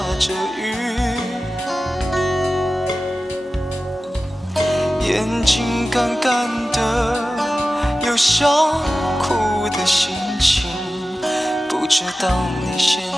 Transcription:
0.00 0.25 C#2 medium
0.00 1.95 A3 medium
0.00 1.96 B3 medium
0.00 1.97 C#4 medium
0.00 1.98 D4 medium
0.00 2.03 F#4 medium
0.12 kick medium
0.29 0.75 A5 loud
0.29 closed hi-hat medium
0.72 2.03 F#5 loud
0.72 muted fingered electric bass stroke soft
0.72 closed hi-hat medium
0.98 1.13 B1 medium
0.98 kick medium
1.16 muted fingered electric bass stroke soft
1.16 cross-stick medium
1.16 closed hi-hat medium
1.43 1.56 A1 medium
1.58 closed hi-hat medium
1.86 1.99 E1 medium
1.98 4.52 G3 medium
1.98 4.53 A#3 soft
1.98 2.89 E5 medium
1.98 kick medium
1.98 closed hi-hat medium
2.02 3.26 F#1 medium
2.02 4.54 C#4 medium
2.02 4.55 E4 soft
2.06 4.56 F#4 medium
2.44 closed hi-hat medium
2.86 5.01 C#5 medium
2.86 cross-stick medium
2.86 closed hi-hat medium
3.29 muted fingered electric bass stroke soft
3.29 closed hi-hat medium
3.54 3.93 F#1 medium
3.54 kick medium
3.71 closed hi-hat medium
4.14 4.40 G1 medium
4.14 kick medium
4.14 closed hi-hat medium
4.43 4.60 F#2 medium
4.57 4.96 F#1 medium
4.57 5.43 G3 medium
4.57 5.43 A#3 medium
4.57 5.43 C#4 medium
4.57 5.45 E4 medium
4.57 cross-stick medium
4.57 closed hi-hat medium
4.61 5.45 F#4 medium
5.00 5.39 A#1 medium
5.00 kick medium
5.00 closed hi-hat medium
5.40 6.05 B1 medium
5.40 8.81 A3 medium
5.40 8.82 B3 medium
5.40 kick medium
5.40 closed hi-hat medium
5.44 8.83 C#4 medium
5.44 8.84 D4 medium
5.49 8.85 F#4 medium
5.86 closed hi-hat medium
6.28 cross-stick loud
6.28 closed hi-hat medium
6.57 muted fingered electric bass stroke soft
6.72 7.11 C#2 medium
6.72 7.17 F#5 medium
6.72 closed hi-hat medium
6.97 kick medium
7.14 7.57 A5 loud
7.14 closed hi-hat medium
7.57 11.39 F#5 loud
7.57 muted fingered electric bass stroke soft
7.57 closed hi-hat medium
7.83 7.98 B1 medium
7.83 kick medium
8.01 muted fingered electric bass stroke soft
8.01 cross-stick medium
8.01 closed hi-hat medium
8.29 8.42 A1 medium
8.44 closed hi-hat medium
8.73 8.86 E1 medium
8.84 10.11 F#1 medium
8.84 10.53 G3 medium
8.84 10.54 A#3 medium
8.84 kick medium
8.84 closed hi-hat medium
8.88 10.55 C#4 medium
8.88 10.56 E4 medium
8.92 10.57 F#4 medium
9.29 closed hi-hat medium
9.71 cross-stick medium
9.71 closed hi-hat medium
10.14 muted fingered electric bass stroke soft
10.14 closed hi-hat medium
10.40 10.55 F#1 medium
10.40 kick medium
10.57 kick loud
10.57 crash medium
11.45 12.10 F#5 loud
12.14 12.32 G5 medium
12.27 12.67 B1 loud
12.27 13.00 A3 medium
12.27 13.00 B3 medium
12.27 12.87 A5 loud
12.27 kick medium
12.27 closed hi-hat medium
12.31 13.00 C#4 medium
12.31 13.00 D4 medium
12.36 13.00 F#4 medium
12.72 closed hi-hat medium
12.88 13.00 A5 loud

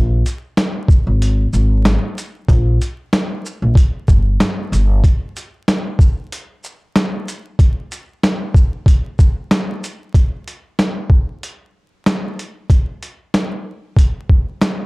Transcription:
0.00 0.21 A#1 loud
0.26 closed hi-hat medium
0.26 shaker medium
0.57 snare loud
0.57 snare medium
0.57 closed hi-hat medium
0.88 kick loud
0.88 shaker medium
1.07 1.46 G#1 medium
1.22 closed hi-hat loud
1.53 1.95 G#1 medium
1.53 shaker medium
1.85 snare loud
1.85 snare medium
1.85 closed hi-hat medium
2.18 closed hi-hat medium
2.18 shaker medium
2.49 2.76 A#1 loud
2.49 kick loud
2.49 closed hi-hat medium
2.82 closed hi-hat medium
2.82 shaker medium
3.13 snare loud
3.13 snare medium
3.13 closed hi-hat medium
3.46 shaker medium
3.62 3.74 A#1 medium
3.75 kick loud
3.75 closed hi-hat loud
4.08 4.36 G1 medium
4.08 kick medium
4.08 shaker medium
4.40 snare loud
4.40 closed hi-hat medium
4.72 4.99 G1 medium
4.72 closed hi-hat medium
4.72 shaker medium
5.04 kick loud
5.04 closed hi-hat medium
5.37 closed hi-hat medium
5.37 shaker medium
5.68 snare loud
5.68 snare medium
5.68 closed hi-hat medium
5.99 kick loud
5.99 shaker medium
6.32 closed hi-hat loud
6.64 shaker medium
6.96 snare loud
6.96 closed hi-hat medium
7.28 closed hi-hat medium
7.28 shaker medium
7.59 kick loud
7.59 closed hi-hat medium
7.92 closed hi-hat medium
7.92 shaker medium
8.23 snare loud
8.23 snare medium
8.23 closed hi-hat medium
8.54 kick loud
8.54 shaker medium
8.86 kick loud
8.86 closed hi-hat loud
9.19 kick medium
9.19 shaker medium
9.51 snare loud
9.51 closed hi-hat medium
9.84 closed hi-hat medium
9.84 shaker medium
10.14 kick loud
10.14 closed hi-hat medium
10.48 closed hi-hat medium
10.79 snare loud
10.79 snare medium
10.79 closed hi-hat medium
11.10 kick loud
11.43 closed hi-hat medium
12.06 snare loud
12.06 snare medium
12.06 closed hi-hat medium
12.39 closed hi-hat medium
12.70 kick loud
12.70 closed hi-hat medium
13.03 closed hi-hat medium
13.34 snare loud
13.34 snare medium
13.34 closed hi-hat medium
13.96 kick medium
13.96 closed hi-hat medium
14.29 kick medium
14.61 snare loud
14.61 snare medium
14.61 closed hi-hat medium

